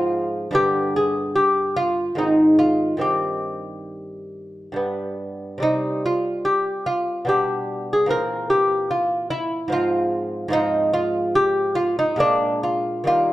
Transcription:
Already playing: G#2 F3 C4 F4
0.51 G2 D3 B3 G4
0.96 G#4
1.35 G4
1.76 F4
2.15 G#2 D#3 C4 D#4
2.59 F4
2.97 G2 D#3 C4
3.01 G4
4.72 G2 G3 B3
5.58 C3 G3 C4
5.63 D#4
6.06 F4
6.45 G4
6.86 F4
7.25 B2 G3 D4 G4
7.93 G#4
8.06 A#2 E3 C4
8.10 A#4
8.50 G4
8.91 F4
9.30 E4
9.68 G#2 F3
9.72 C4 F4
10.48 G#2 F3 C4
10.53 D#4
10.94 F4
11.35 G4
11.75 F4
11.99 D#4
12.16 A#2 G#3 A#3
12.20 D4
12.63 F4
13.04 D#3 G3 A#3 F4

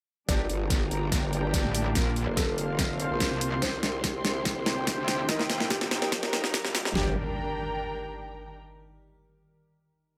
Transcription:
0.28 G1 D3 G3 A#3 D4 G4 D5, kick, snare, closed hi-hat, riser
0.35 A#3 A#5
0.49 G1, closed hi-hat
0.62 G5
0.70 kick, snare, closed hi-hat
0.91 G1, closed hi-hat
1.12 kick, snare, closed hi-hat
1.23 G1
1.33 G3 D4 G4, closed hi-hat
1.54 kick, snare, closed hi-hat
1.64 A1
1.75 open hi-hat
1.95 A#1 A#3 C4 F4 A#4, kick, snare, closed hi-hat
2.14 C6, closed hi-hat
2.27 F1
2.37 A4, kick, snare, closed hi-hat
2.49 F5
2.58 closed hi-hat
2.79 kick, snare, closed hi-hat
3.00 A#3 F4 C5, closed hi-hat
3.10 A#1
3.20 kick, snare, closed hi-hat
3.31 C2
3.41 open hi-hat
3.62 C2 C3 C4 E4 G4 C5, kick, snare, closed hi-hat
3.83 C2, snare, closed hi-hat
3.89 C5
4.04 G5, kick, snare, closed hi-hat
4.25 C2, snare, closed hi-hat
4.45 kick, snare, closed hi-hat
4.56 C2
4.66 C4 G4 C5, snare, closed hi-hat
4.87 kick, snare, closed hi-hat
4.98 D2
5.08 snare, open hi-hat
5.29 D#2 D#3 D#4 A#4 D#5, kick, snare, closed hi-hat
5.39 snare
5.47 A#4, snare, closed hi-hat
5.60 A#1, snare
5.70 G4, kick, snare, closed hi-hat
5.81 snare
5.91 snare, closed hi-hat
6.02 D#2 A#5, snare
6.12 kick, snare, closed hi-hat
6.23 snare
6.33 snare, closed hi-hat
6.44 snare
6.54 kick, snare, closed hi-hat
6.64 A#1, snare
6.75 snare, open hi-hat
6.85 D#2, snare
6.95 G1 G3 D4 G4 A#4 D5, snare, impact
7.02 A#4
7.08 G5
7.14 A#5

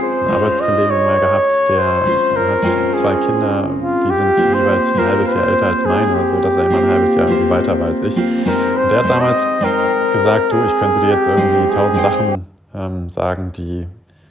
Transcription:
Already playing: G#3 C4 C#4 F4 C5
0.03 C5
0.28 G#3 C#4 F4
0.33 C#5
0.61 D#5
0.91 C#5
1.78 C5
2.05 G#3 C4 C#4 F4 C5
2.36 A#4
2.62 G#3 C4 C#4 F4
2.67 C5
2.94 G#4
3.81 F4
4.10 G4
4.37 A#3 C4 F4 G4 C5
4.54 C5
4.94 A#3 C4 F4 G4
4.98 A#4 C5
5.27 C5
5.86 G#4
6.14 G4
6.70 A#3 C4 F4 G4 C5
7.27 A#3 C4 F4 G4
7.32 C5
8.16 A#3 C4 F4 G4 C5
8.45 G#3 C4 D#4 G4 A#4 C5
8.77 C5
9.04 G#3 C4 D#4 G4 C5
9.21 D#5
9.61 G#3 C4 D#4 A#4 G5
9.65 C5
10.52 G#4
11.11 G4
11.37 G#3 C4 D#4 G4 C5
11.70 G#4
11.94 G#3 C4 D#4 G5
11.99 C5
12.28 G#4

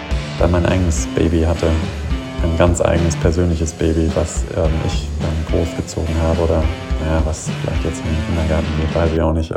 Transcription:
Already playing: D3
0.10 D2 D3, kick, crash
0.39 D2, kick, open hi-hat
0.68 D2, snare, open hi-hat
0.97 C3 C4, kick, open hi-hat
1.25 muted distorted electric guitar stroke, open hi-hat
1.54 D2 D3, open hi-hat
1.82 D2, snare, open hi-hat
2.10 C3 C4, kick, open hi-hat
2.38 kick, open hi-hat
2.67 muted distorted electric guitar stroke, kick, open hi-hat
2.95 D2 D3, snare, open hi-hat
3.24 kick, open hi-hat
3.52 open hi-hat
3.81 open hi-hat
4.08 snare, open hi-hat
4.36 kick, open hi-hat
4.65 D2 D3, kick, open hi-hat
4.92 D2, kick, open hi-hat
5.20 D2, snare, open hi-hat
5.48 C3 C4, kick, open hi-hat
5.76 muted distorted electric guitar stroke, open hi-hat
6.06 D2 D3, open hi-hat
6.33 D2, snare, open hi-hat
6.62 C3 C4, kick, open hi-hat
6.90 kick, open hi-hat
7.19 muted distorted electric guitar stroke, kick, snare, open hi-hat
7.46 D2 D3, snare, open hi-hat
7.74 C3 C4, kick, open hi-hat
8.04 A2 A3, open hi-hat
8.31 G2 G3, open hi-hat
8.58 D2 D3
8.63 snare
8.90 snare
9.04 snare

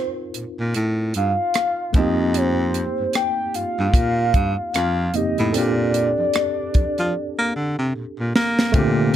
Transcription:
Already playing: C4 D#4 F4 A#4 C5
0.34 A#2, closed hi-hat
0.59 A#2
0.74 A2, closed hi-hat
1.14 G2 F5, closed hi-hat
1.54 cross-stick, closed hi-hat
1.93 F2 A3 C4 D#5, kick, closed hi-hat
1.97 A#3 D#4 G4
2.34 C5, closed hi-hat
2.74 closed hi-hat
3.00 G2
3.13 G5, cross-stick, closed hi-hat
3.54 G2 F5, closed hi-hat
3.79 G2
3.94 A#2, kick, closed hi-hat
4.34 G2, kick, closed hi-hat
4.74 F2 F5, cross-stick, closed hi-hat
5.14 A#3 C4 D#4 G4 D#5, closed hi-hat
5.38 A2, closed hi-hat
5.53 A#2 C4 A4 D5, closed hi-hat
5.57 D4 G4
5.94 closed hi-hat
6.19 F3
6.34 cross-stick, closed hi-hat
6.74 F3, kick, closed hi-hat
6.98 F3, closed hi-hat
7.39 A#3
7.56 D3
7.79 C3
7.96 A#2
8.19 A#2
8.35 A#3, snare
8.59 snare
8.72 A#2 C3 A3 C4 F4, kick, closed hi-hat, muted conga, low conga
8.77 D3 G4

